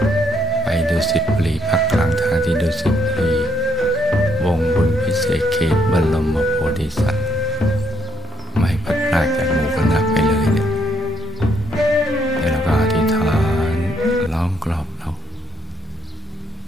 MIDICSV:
0, 0, Header, 1, 5, 480
1, 0, Start_track
1, 0, Tempo, 633580
1, 11, Time_signature, 9, 3, 24, 8
1, 10806, End_track
2, 0, Start_track
2, 0, Title_t, "Ney"
2, 0, Program_c, 0, 77
2, 39, Note_on_c, 0, 74, 93
2, 258, Note_on_c, 0, 76, 86
2, 270, Note_off_c, 0, 74, 0
2, 498, Note_on_c, 0, 74, 87
2, 509, Note_off_c, 0, 76, 0
2, 543, Note_on_c, 0, 76, 77
2, 555, Note_off_c, 0, 74, 0
2, 618, Note_on_c, 0, 74, 95
2, 629, Note_off_c, 0, 76, 0
2, 753, Note_on_c, 0, 76, 91
2, 765, Note_off_c, 0, 74, 0
2, 1017, Note_off_c, 0, 76, 0
2, 1216, Note_on_c, 0, 76, 93
2, 1465, Note_on_c, 0, 71, 93
2, 1476, Note_off_c, 0, 76, 0
2, 1936, Note_on_c, 0, 74, 87
2, 1947, Note_off_c, 0, 71, 0
2, 1986, Note_on_c, 0, 72, 72
2, 1998, Note_off_c, 0, 74, 0
2, 2019, Note_on_c, 0, 74, 89
2, 2031, Note_off_c, 0, 72, 0
2, 2162, Note_on_c, 0, 72, 91
2, 2173, Note_off_c, 0, 74, 0
2, 2409, Note_on_c, 0, 71, 85
2, 2421, Note_off_c, 0, 72, 0
2, 2622, Note_on_c, 0, 72, 85
2, 2633, Note_off_c, 0, 71, 0
2, 2870, Note_on_c, 0, 71, 81
2, 2881, Note_off_c, 0, 72, 0
2, 2993, Note_on_c, 0, 74, 85
2, 3004, Note_off_c, 0, 71, 0
2, 3234, Note_on_c, 0, 72, 88
2, 3246, Note_off_c, 0, 74, 0
2, 3459, Note_off_c, 0, 72, 0
2, 3464, Note_on_c, 0, 71, 81
2, 3703, Note_on_c, 0, 72, 83
2, 3714, Note_off_c, 0, 71, 0
2, 3961, Note_on_c, 0, 71, 86
2, 3973, Note_off_c, 0, 72, 0
2, 4073, Note_off_c, 0, 71, 0
2, 4078, Note_on_c, 0, 71, 80
2, 4313, Note_on_c, 0, 69, 83
2, 4324, Note_off_c, 0, 71, 0
2, 4570, Note_on_c, 0, 67, 72
2, 4582, Note_off_c, 0, 69, 0
2, 4797, Note_off_c, 0, 67, 0
2, 4801, Note_on_c, 0, 71, 87
2, 5061, Note_off_c, 0, 71, 0
2, 5271, Note_on_c, 0, 72, 80
2, 6210, Note_off_c, 0, 72, 0
2, 6716, Note_on_c, 0, 74, 90
2, 6943, Note_on_c, 0, 72, 101
2, 6954, Note_off_c, 0, 74, 0
2, 7400, Note_on_c, 0, 69, 95
2, 7412, Note_off_c, 0, 72, 0
2, 7914, Note_on_c, 0, 67, 76
2, 7925, Note_off_c, 0, 69, 0
2, 8641, Note_off_c, 0, 67, 0
2, 8913, Note_on_c, 0, 74, 99
2, 9144, Note_on_c, 0, 72, 103
2, 9155, Note_off_c, 0, 74, 0
2, 9615, Note_off_c, 0, 72, 0
2, 9622, Note_on_c, 0, 69, 96
2, 10064, Note_off_c, 0, 69, 0
2, 10108, Note_on_c, 0, 67, 92
2, 10546, Note_off_c, 0, 67, 0
2, 10577, Note_on_c, 0, 71, 87
2, 10806, Note_off_c, 0, 71, 0
2, 10806, End_track
3, 0, Start_track
3, 0, Title_t, "Cello section"
3, 0, Program_c, 1, 48
3, 6735, Note_on_c, 1, 62, 76
3, 6955, Note_off_c, 1, 62, 0
3, 6970, Note_on_c, 1, 60, 77
3, 7447, Note_on_c, 1, 57, 73
3, 7450, Note_off_c, 1, 60, 0
3, 7928, Note_off_c, 1, 57, 0
3, 7944, Note_on_c, 1, 55, 64
3, 8656, Note_off_c, 1, 55, 0
3, 8886, Note_on_c, 1, 62, 80
3, 9110, Note_off_c, 1, 62, 0
3, 9122, Note_on_c, 1, 60, 82
3, 9604, Note_off_c, 1, 60, 0
3, 9611, Note_on_c, 1, 57, 79
3, 10082, Note_on_c, 1, 55, 78
3, 10089, Note_off_c, 1, 57, 0
3, 10563, Note_off_c, 1, 55, 0
3, 10579, Note_on_c, 1, 59, 74
3, 10759, Note_off_c, 1, 59, 0
3, 10767, Note_on_c, 1, 59, 61
3, 10806, Note_off_c, 1, 59, 0
3, 10806, End_track
4, 0, Start_track
4, 0, Title_t, "Darbuka"
4, 2, Note_on_c, 9, 64, 78
4, 77, Note_off_c, 9, 64, 0
4, 242, Note_on_c, 9, 63, 60
4, 318, Note_off_c, 9, 63, 0
4, 483, Note_on_c, 9, 62, 22
4, 559, Note_off_c, 9, 62, 0
4, 723, Note_on_c, 9, 63, 65
4, 799, Note_off_c, 9, 63, 0
4, 966, Note_on_c, 9, 64, 80
4, 1042, Note_off_c, 9, 64, 0
4, 1442, Note_on_c, 9, 64, 79
4, 1518, Note_off_c, 9, 64, 0
4, 2158, Note_on_c, 9, 64, 84
4, 2234, Note_off_c, 9, 64, 0
4, 2400, Note_on_c, 9, 63, 66
4, 2476, Note_off_c, 9, 63, 0
4, 2636, Note_on_c, 9, 62, 25
4, 2712, Note_off_c, 9, 62, 0
4, 2882, Note_on_c, 9, 63, 73
4, 2958, Note_off_c, 9, 63, 0
4, 3121, Note_on_c, 9, 64, 85
4, 3196, Note_off_c, 9, 64, 0
4, 3599, Note_on_c, 9, 64, 80
4, 3674, Note_off_c, 9, 64, 0
4, 3844, Note_on_c, 9, 62, 25
4, 3920, Note_off_c, 9, 62, 0
4, 4327, Note_on_c, 9, 64, 93
4, 4403, Note_off_c, 9, 64, 0
4, 4565, Note_on_c, 9, 63, 57
4, 4640, Note_off_c, 9, 63, 0
4, 4805, Note_on_c, 9, 62, 23
4, 4880, Note_off_c, 9, 62, 0
4, 5049, Note_on_c, 9, 63, 61
4, 5125, Note_off_c, 9, 63, 0
4, 5282, Note_on_c, 9, 64, 87
4, 5358, Note_off_c, 9, 64, 0
4, 5526, Note_on_c, 9, 62, 27
4, 5602, Note_off_c, 9, 62, 0
4, 5762, Note_on_c, 9, 64, 82
4, 5837, Note_off_c, 9, 64, 0
4, 6007, Note_on_c, 9, 63, 53
4, 6064, Note_on_c, 9, 62, 58
4, 6083, Note_off_c, 9, 63, 0
4, 6125, Note_on_c, 9, 63, 60
4, 6140, Note_off_c, 9, 62, 0
4, 6190, Note_on_c, 9, 62, 60
4, 6201, Note_off_c, 9, 63, 0
4, 6248, Note_on_c, 9, 63, 66
4, 6266, Note_off_c, 9, 62, 0
4, 6303, Note_on_c, 9, 62, 81
4, 6324, Note_off_c, 9, 63, 0
4, 6359, Note_on_c, 9, 63, 74
4, 6379, Note_off_c, 9, 62, 0
4, 6418, Note_on_c, 9, 62, 73
4, 6435, Note_off_c, 9, 63, 0
4, 6473, Note_on_c, 9, 64, 72
4, 6494, Note_off_c, 9, 62, 0
4, 6549, Note_off_c, 9, 64, 0
4, 6711, Note_on_c, 9, 63, 56
4, 6787, Note_off_c, 9, 63, 0
4, 6955, Note_on_c, 9, 62, 24
4, 7030, Note_off_c, 9, 62, 0
4, 7194, Note_on_c, 9, 63, 58
4, 7269, Note_off_c, 9, 63, 0
4, 7431, Note_on_c, 9, 64, 76
4, 7507, Note_off_c, 9, 64, 0
4, 7909, Note_on_c, 9, 64, 83
4, 7984, Note_off_c, 9, 64, 0
4, 8635, Note_on_c, 9, 64, 88
4, 8711, Note_off_c, 9, 64, 0
4, 8879, Note_on_c, 9, 63, 60
4, 8955, Note_off_c, 9, 63, 0
4, 9129, Note_on_c, 9, 62, 27
4, 9205, Note_off_c, 9, 62, 0
4, 9365, Note_on_c, 9, 63, 71
4, 9441, Note_off_c, 9, 63, 0
4, 9610, Note_on_c, 9, 64, 87
4, 9686, Note_off_c, 9, 64, 0
4, 10090, Note_on_c, 9, 64, 81
4, 10165, Note_off_c, 9, 64, 0
4, 10335, Note_on_c, 9, 62, 27
4, 10410, Note_off_c, 9, 62, 0
4, 10806, End_track
5, 0, Start_track
5, 0, Title_t, "Frame drum"
5, 11, Note_on_c, 9, 64, 78
5, 86, Note_off_c, 9, 64, 0
5, 730, Note_on_c, 9, 64, 57
5, 806, Note_off_c, 9, 64, 0
5, 969, Note_on_c, 9, 64, 81
5, 1045, Note_off_c, 9, 64, 0
5, 1451, Note_on_c, 9, 64, 81
5, 1527, Note_off_c, 9, 64, 0
5, 2167, Note_on_c, 9, 64, 94
5, 2243, Note_off_c, 9, 64, 0
5, 2411, Note_on_c, 9, 64, 65
5, 2487, Note_off_c, 9, 64, 0
5, 2888, Note_on_c, 9, 64, 54
5, 2964, Note_off_c, 9, 64, 0
5, 3124, Note_on_c, 9, 64, 89
5, 3199, Note_off_c, 9, 64, 0
5, 3604, Note_on_c, 9, 64, 82
5, 3680, Note_off_c, 9, 64, 0
5, 4325, Note_on_c, 9, 64, 80
5, 4401, Note_off_c, 9, 64, 0
5, 4566, Note_on_c, 9, 64, 60
5, 4642, Note_off_c, 9, 64, 0
5, 5051, Note_on_c, 9, 64, 57
5, 5127, Note_off_c, 9, 64, 0
5, 5283, Note_on_c, 9, 64, 78
5, 5359, Note_off_c, 9, 64, 0
5, 5765, Note_on_c, 9, 64, 78
5, 5841, Note_off_c, 9, 64, 0
5, 6486, Note_on_c, 9, 64, 89
5, 6562, Note_off_c, 9, 64, 0
5, 6721, Note_on_c, 9, 64, 64
5, 6797, Note_off_c, 9, 64, 0
5, 7202, Note_on_c, 9, 64, 65
5, 7277, Note_off_c, 9, 64, 0
5, 7445, Note_on_c, 9, 64, 83
5, 7521, Note_off_c, 9, 64, 0
5, 7932, Note_on_c, 9, 64, 79
5, 8008, Note_off_c, 9, 64, 0
5, 8651, Note_on_c, 9, 64, 83
5, 8727, Note_off_c, 9, 64, 0
5, 8886, Note_on_c, 9, 64, 71
5, 8962, Note_off_c, 9, 64, 0
5, 9370, Note_on_c, 9, 64, 62
5, 9446, Note_off_c, 9, 64, 0
5, 9613, Note_on_c, 9, 64, 86
5, 9689, Note_off_c, 9, 64, 0
5, 10096, Note_on_c, 9, 64, 72
5, 10172, Note_off_c, 9, 64, 0
5, 10806, End_track
0, 0, End_of_file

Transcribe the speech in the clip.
ไปดูสิบุรีพักกลางทางที่ดูสิบุรีวงบุญพิเศษเขตบรมโพธิสัตว์ไม่พัดพลากจากหมู่คณะไปเลยเนี่ยเดี๋ยวเราก็อธิษฐานล้อมกรอบเรา